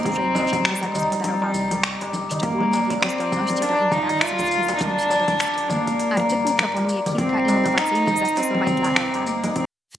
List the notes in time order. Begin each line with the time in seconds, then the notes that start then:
Already playing: A#3 D#4 F4 G4 C5
0.05 C2 C4, kick, open hi-hat, shaker
0.35 D#4, darbuka tek, low conga, shaker
0.53 C2, kick, open hi-hat, darbuka ka, shaker
0.65 G3, finger snap, open hi-hat, shaker
0.83 open hi-hat, low conga
0.95 C2 D#4, darbuka dum, shaker
1.12 open hi-hat, shaker
1.24 G3 C4, open hi-hat, low conga, shaker
1.42 C4, darbuka tek
1.54 C2, shaker
1.71 G4, open hi-hat, darbuka ka, low conga, shaker
1.83 finger snap, open hi-hat, shaker
2.01 G1 G4, open hi-hat, darbuka tek
2.13 low conga, shaker
2.31 D#4, open hi-hat, darbuka dum, shaker
2.43 G1 A#3, kick, open hi-hat, shaker
2.60 low conga
2.73 D4, darbuka ka, darbuka tek, shaker
2.90 G1, kick, open hi-hat, darbuka ka, shaker
3.02 C4 G4, finger snap, open hi-hat, low conga, shaker
3.20 open hi-hat
3.32 G1 D4, kick, shaker
3.50 open hi-hat, low conga, shaker
3.62 A#3 D4, open hi-hat, darbuka tek, shaker
3.79 A#3
3.92 G1 D#4, kick, darbuka dum, low conga, shaker
4.09 F4, open hi-hat, darbuka ka, darbuka tek, darbuka dum, shaker
4.21 F4, finger snap, open hi-hat, shaker
4.39 D2 F4, open hi-hat, darbuka ka, low conga
4.51 shaker
4.68 D4, open hi-hat, darbuka tek, shaker
4.75 D#4
4.81 G1 A#3 D4, kick, open hi-hat, low conga, shaker
5.10 D4, darbuka tek, shaker
5.27 G1, kick, open hi-hat, darbuka ka, low conga, shaker
5.40 G4, finger snap, open hi-hat, shaker
5.58 open hi-hat
5.69 G1 A#3 D4, darbuka tek, low conga, darbuka dum, shaker
5.87 kick, open hi-hat, shaker
5.99 A#3, open hi-hat, shaker
6.17 A#3, open hi-hat, darbuka tek, low conga
6.29 G1, shaker
6.46 D5, open hi-hat, darbuka ka, shaker
6.59 A#3, finger snap, open hi-hat, low conga, shaker
6.76 D1 F4, open hi-hat, darbuka tek
6.89 shaker
7.06 G4, open hi-hat, darbuka dum, low conga, shaker
7.18 C2 C4, kick, open hi-hat, low conga, shaker
7.48 D#4, darbuka ka, darbuka tek, shaker
7.66 C2, kick, open hi-hat, darbuka ka, low conga, shaker
7.78 D#4, finger snap, open hi-hat, shaker
7.95 open hi-hat
8.07 C2 D#4, kick, low conga, shaker
8.25 open hi-hat, shaker
8.37 C4, open hi-hat, darbuka tek, shaker
8.55 C4, low conga
8.66 C2, kick, darbuka dum, shaker
8.84 G4, open hi-hat, darbuka ka, darbuka tek, darbuka dum, shaker
8.96 finger snap, open hi-hat, low conga, shaker
9.14 G1 G4, open hi-hat, darbuka ka
9.26 A#3, shaker
9.44 D#4, open hi-hat, darbuka tek, low conga, shaker
9.56 C2 C4, kick, open hi-hat, shaker